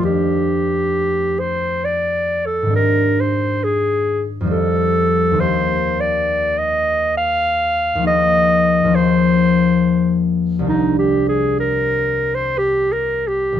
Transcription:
<<
  \new Staff \with { instrumentName = "Clarinet" } { \time 3/4 \key aes \lydian \tempo 4 = 67 g'4. c''8 \tuplet 3/2 { d''4 a'8 } | bes'8 c''8 aes'8. r16 a'4 | \tuplet 3/2 { c''4 d''8~ d''8 ees''4 } f''4 | ees''4 c''4. r8 |
\tuplet 3/2 { ees'8 g'8 aes'8 } bes'8. c''16 \tuplet 3/2 { g'8 bes'8 g'8 } | }
  \new Staff \with { instrumentName = "Harp" } { \time 3/4 \key aes \lydian <f, ees f a d' g'>2. | <aes, ees c' d' g'>2 <f, ees g c' g'>4 | <ees, ees bes ees' g'>2. | <ees, f bes ees' aes'>4 <ees, f bes ees' aes'>2 |
<c, ees c' d' g'>2. | }
>>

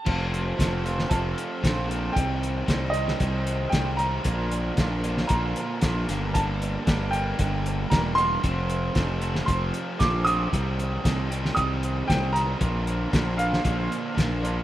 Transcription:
<<
  \new Staff \with { instrumentName = "Upright piano" } { \time 4/4 \key f \mixolydian \tempo 4 = 115 a''2 a''2 | g''4. ees''4. g''8 bes''8~ | bes''2 bes''2 | a''4. g''4. bes''8 c'''8~ |
c'''2 c'''4 d'''8 ees'''8~ | ees'''2 ees'''4 g''8 bes''8~ | bes''4. f''2~ f''8 | }
  \new Staff \with { instrumentName = "Overdriven electric guitar" } { \time 4/4 \key f \mixolydian <f a c' f'>4 <f a c' f'>8 <f a c' f'>8 <f a c' f'>4 <f a c' f'>8 <f a c' f'>8 | <c ees g c' g'>4 <c ees g c' g'>8 <c ees g c' g'>8 <c ees g c' g'>4 <c ees g c' g'>8 <c ees g c' g'>8 | <bes, d bes d' f'>4 <bes, d bes d' f'>8 <bes, d bes d' f'>8 <bes, d bes d' f'>4 <bes, d bes d' f'>8 <g, d g bes d' g'>8 | <g, d g bes d' g'>4 <g, d g bes d' g'>8 <g, d g bes d' g'>8 <g, d g bes d' g'>4 <g, d g bes d' g'>8 <g, d g bes d' g'>8 |
<f, c f a c' f'>4 <f, c f a c' f'>8 <f, c f a c' f'>8 <f, c f a c' f'>4 <f, c f a c' f'>8 <f, c f a c' f'>8 | <c ees g c' g'>4 <c ees g c' g'>8 <c ees g c' g'>8 <c ees g c' g'>4 <c ees g c' g'>8 <c ees g c' g'>8 | <bes, d bes d' f'>4 <bes, d bes d' f'>8 <bes, d bes d' f'>8 <bes, d bes d' f'>4 <bes, d bes d' f'>8 <bes, d bes d' f'>8 | }
  \new Staff \with { instrumentName = "Overdriven electric guitar" } { \clef bass \time 4/4 \key f \mixolydian <f, c f a c'>4 <f, c f a c'>8 <f, c f a c'>8 <f, c f a c'>4 <f, c f a c'>8 <f, c f a c'>8 | <c g c' ees'>4 <c g c' ees'>8 <c g c' ees'>8 <c g c' ees'>4 <c g c' ees'>8 <c g c' ees'>8 | <bes, d f bes d'>4 <bes, d f bes d'>8 <bes, d f bes d'>8 <bes, d f bes d'>4 <bes, d f bes d'>8 <g, d g bes d'>8 | <g, d g bes d'>4 <g, d g bes d'>8 <g, d g bes d'>8 <g, d g bes d'>4 <g, d g bes d'>8 <g, d g bes d'>8 |
<f, c f a c'>4 <f, c f a c'>8 <f, c f a c'>8 <f, c f a c'>4 <f, c f a c'>8 <f, c f a c'>8 | <c g c' ees'>4 <c g c' ees'>8 <c g c' ees'>8 <c g c' ees'>4 <c g c' ees'>8 <c g c' ees'>8 | <bes, d f bes d'>4 <bes, d f bes d'>8 <bes, d f bes d'>8 <bes, d f bes d'>4 <bes, d f bes d'>8 <bes, d f bes d'>8 | }
  \new Staff \with { instrumentName = "Fingered electric bass" } { \clef bass \time 4/4 \key f \mixolydian f,,4 f,,4 f,,8 r8 bes,,4 | c,4 c,4 c,4 c,4 | bes,,4 bes,,4 bes,,8 r8 bes,,8 g,,8~ | g,,4 g,,4 g,,4 e,,4 |
f,,4 f,,4 f,,8 r8 bes,,4 | c,4 c,4 c,4 c,4 | bes,,4 bes,,4 bes,,8 r8 bes,,4 | }
  \new DrumStaff \with { instrumentName = "Drums" } \drummode { \time 4/4 <cymc bd>8 hh8 <hh bd sn>8 hh16 sn16 <hh bd>8 hh8 <hh bd sn>8 hh8 | <hh bd>8 hh8 <hh bd sn>8 hh16 sn16 <hh bd>8 hh8 <hh bd sn>8 hh8 | <hh bd>8 hh8 <hh bd sn>8 hh16 sn16 <hh bd>8 hh8 <hh bd sn>8 <hh sn>8 | <hh bd>8 hh8 <hh bd sn>8 hh8 <hh bd>8 hh8 <hh bd sn>8 hh8 |
<hh bd>8 hh8 <hh bd sn>8 hh16 sn16 <hh bd>8 hh8 <hh bd sn>8 hh8 | <hh bd>8 hh8 <hh bd sn>8 hh16 sn16 <hh bd>8 hh8 <hh bd sn>8 <hh sn>8 | <hh bd>8 hh8 <hh bd sn>8 hh16 sn16 <hh bd>8 hh8 <hh bd sn>8 hh8 | }
>>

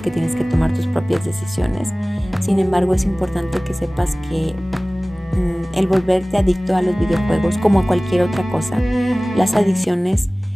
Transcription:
\new Staff \with { instrumentName = "Cello" } { \clef bass \time 3/4 \key fis \minor \tempo 4 = 74 <a, b>4 a4 gis8 fis8~ | fis8 e4 d8 fis4 | e4 fis4 gis4 | a4. b8 a8 fis8 | }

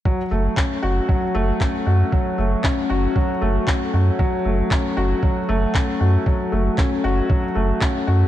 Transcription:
<<
  \new Staff \with { instrumentName = "Felt piano" } { \time 4/4 \key fis \minor \tempo 4 = 116 fis8 a8 cis'8 fis'8 fis8 a8 cis'8 fis'8 | fis8 a8 cis'8 fis'8 fis8 a8 cis'8 fis'8 | fis8 a8 cis'8 fis'8 fis8 a8 cis'8 fis'8 | fis8 a8 cis'8 fis'8 fis8 a8 cis'8 fis'8 | }
  \new Staff \with { instrumentName = "Sub bass" } { \clef bass \time 4/4 \key fis \minor r8 fis,,8 r8 fis,,8 r8 fis,,8 r8 fis,8 | r8 fis,,8 r8 fis,,8 r8 fis,,8 r8 fis,8 | r8 fis,,8 r8 fis,,8 r8 fis,,8 r8 fis,8 | r8 fis,,8 r8 fis,,8 r8 fis,,8 r8 fis,8 | }
  \new DrumStaff \with { instrumentName = "Drums" } \drummode { \time 4/4 bd4 <hc bd>4 bd4 <hc bd>4 | bd4 <hc bd>4 bd4 <hc bd>4 | bd4 <hc bd>4 bd4 <hc bd>4 | bd4 <hc bd>4 bd4 <hc bd>4 | }
>>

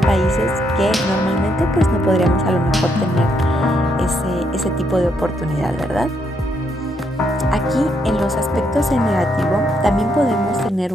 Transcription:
<<
  \new Staff \with { instrumentName = "Ocarina" } { \time 4/4 \key c \minor \tempo 4 = 67 c''4. r2 r8 | r1 | ees''8 c''4 c''8 ees''4 f''4 | }
  \new Staff \with { instrumentName = "Ambient pad" } { \time 4/4 \key c \minor << { <c ees'>1 | <c ees'>1 | r1 | } \\ { bes1 | bes2 c'2 | r1 | } >> }
  \new Staff \with { instrumentName = "Grand piano" } { \clef bass \time 4/4 \key c \minor c,8 c8 g,8 c8 g8 c8 ees8 c8 | <c ees bes>1 | c,16 c16 ees16 c16 g16 c16 g16 c16 g,16 c16 ees16 c16 g16 c16 g16 c16 | }
  \new DrumStaff \with { instrumentName = "Drums" } \drummode { \time 4/4 <bd tomfh>8. tomfh16 sn8 tomfh8 <bd tomfh>8 bd8 sn16 tommh16 toml16 tomfh16 | r4 r4 r4 r4 | r4 r4 r4 r4 | }
>>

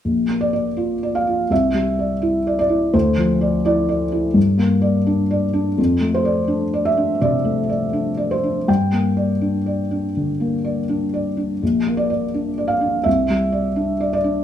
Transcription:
\new Staff \with { instrumentName = "Felt piano" } { \time 4/4 \key g \dorian \tempo 4 = 83 << { r8 d''4 f''8 e''4. d''8 | c''4 d''2~ d''8 r8 | r8 c''4 e''8 d''4. c''8 | g''2. r4 |
r8 d''4 f''8 e''4. d''8 | } \\ { \tuplet 3/2 { bes,,8 bes8 d''8 f'8 d''8 f'8 c,8 g8 d''8 e'8 d''8 e'8 } | \tuplet 3/2 { d,8 f8 d''8 e'8 d''8 e'8 g,8 bes8 d''8 d'8 d''8 d'8 } | \tuplet 3/2 { f,8 a8 d''8 d'8 d''8 d'8 c8 a8 d''8 d'8 d''8 d'8 } | \tuplet 3/2 { g,8 bes8 d''8 d'8 d''8 d'8 d8 bes8 d''8 d'8 d''8 d'8 } |
\tuplet 3/2 { bes,,8 bes8 d''8 d'8 d''8 d'8 c,8 g8 d''8 d'8 d''8 d'8 } | } >> }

